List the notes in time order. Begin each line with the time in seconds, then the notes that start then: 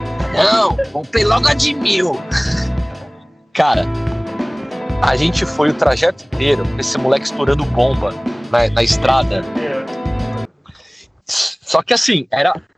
Already playing: A1 C3 E3 G3 A3 B3 E4
0.05 closed hi-hat
0.20 C4, kick, closed hi-hat
0.37 closed hi-hat
0.52 snare
0.70 kick, closed hi-hat
0.84 closed hi-hat
1.03 closed hi-hat
1.16 A1 A2 D3 E3 A3 B3 E4, kick, closed hi-hat
1.36 snare, closed hi-hat
1.49 kick, closed hi-hat
1.69 closed hi-hat
1.81 snare
1.99 closed hi-hat
2.13 A2 D3 E3 A3 B3 E4, closed hi-hat
2.31 B1, kick, closed hi-hat
2.43 B1 A2 D3 E3 A3 B3 E4, closed hi-hat
2.63 closed hi-hat
2.78 kick, closed hi-hat
2.95 closed hi-hat
3.73 A1 C3 E3 G3 A3 E4, kick, closed hi-hat
3.94 closed hi-hat
4.07 kick, snare, closed hi-hat
4.24 C3 E3 G3 A3 E4, closed hi-hat
4.39 D4, snare
4.57 C4, closed hi-hat
4.69 C3 E3 G3 A3 B3 E4, closed hi-hat
4.89 G1, kick, closed hi-hat
5.03 A1, closed hi-hat
5.21 closed hi-hat
5.36 C4, kick, closed hi-hat
5.53 closed hi-hat
5.68 snare
5.86 kick, closed hi-hat
6.00 closed hi-hat
6.19 closed hi-hat
6.32 A1 A2 D3 E3 A3 B3 E4, kick, closed hi-hat
6.52 closed hi-hat
6.65 kick, closed hi-hat
6.85 closed hi-hat
6.97 snare
7.15 closed hi-hat
7.29 A2 D3 E3 A3 B3 E4, closed hi-hat
7.47 B1, kick, closed hi-hat
7.59 B1 A2 D3 E3 A3 B3 E4, closed hi-hat
7.79 closed hi-hat
7.94 kick, closed hi-hat
8.11 closed hi-hat
8.26 snare
8.44 closed hi-hat
8.58 G#1, closed hi-hat
8.77 closed hi-hat
8.89 A1 C3 E3 G3 A3 E4, kick, closed hi-hat
9.11 closed hi-hat
9.23 kick, snare, closed hi-hat
9.41 C3 E3 G3 A3 E4, closed hi-hat
9.55 D4, snare
9.73 C4, closed hi-hat
9.85 C3 E3 G3 A3 B3 E4, closed hi-hat
10.06 G1, kick, closed hi-hat
10.19 A1, closed hi-hat
10.37 closed hi-hat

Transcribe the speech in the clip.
Não, comprei logo a de mil. Cara, a gente foi o trajeto inteiro com esse moleque estourando bomba na, na estrada. Só que assim, era